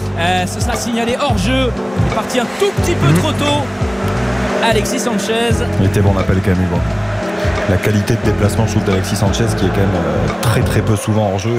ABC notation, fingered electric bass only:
X:1
M:4/4
L:1/16
Q:"Swing 16ths" 1/4=88
K:Glyd
V:1 name="Fingered electric bass" clef=bass
G,,,6 z G,,, B,,,2 z A,,, z4 | G,,,6 z G,,, B,,,2 z B,,, z4 | F,,,6 z A,,, ^G,,,2 z F,,, z4 | F,,,6 z A,,, A,,,2 z ^G,,, z2 =G,,,2 |]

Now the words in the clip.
Euh, ce sera signalé hors jeu. Il est parti un tout petit peu trop tôt. Alexis Sanchez. Il était bon l'appel quand même. La qualité de déplacement, je trouve, d'Alexis Sanchez, qui est quand même très, très peu souvent hors jeu.